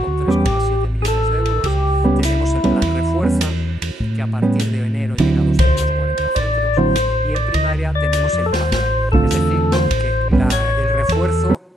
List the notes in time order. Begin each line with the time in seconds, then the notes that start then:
Already playing: F#4
0.07 D2
0.27 E2 G3 B3 C#4
0.31 G4
0.46 A1, kick, ride
1.02 G#4, hi-hat pedal, ride
1.08 A4
1.46 ride
1.64 C#2 G4, kick, ride
2.04 G3 B3 C#4
2.23 E4, hi-hat pedal, ride
2.64 C#2 G3 B3 C#4, ride
2.82 E2, kick, ride
3.23 G3 B3 C#4
3.41 hi-hat pedal, ride
3.82 E2, ride
4.00 A2, kick
4.42 G3 B3 C#4
4.59 hi-hat pedal, ride
5.18 D2 D3 F#3 C4 E4, kick, ride
5.59 C5, kick, ride
5.77 hi-hat pedal
6.18 D2, ride
6.35 A1 D5, kick, ride
6.77 D3 F#3 C4 E4 C5
6.96 hi-hat pedal, ride
7.35 D5, ride
7.54 D2 D#5, kick, ride
7.95 D5
8.13 hi-hat pedal, ride
8.33 F2
8.46 A4
8.53 D#2 C5, snare, ride
8.72 A1, kick, snare, ride
9.12 D3 A3 C4 F4 A4, kick
9.31 E2, hi-hat pedal, ride
9.72 C5, snare, ride
9.90 A1, kick, ride
10.31 G3 B3 C#4, kick
10.50 C#5, hi-hat pedal, ride
11.08 E2 A4, kick, ride
11.50 G3 B3 C#4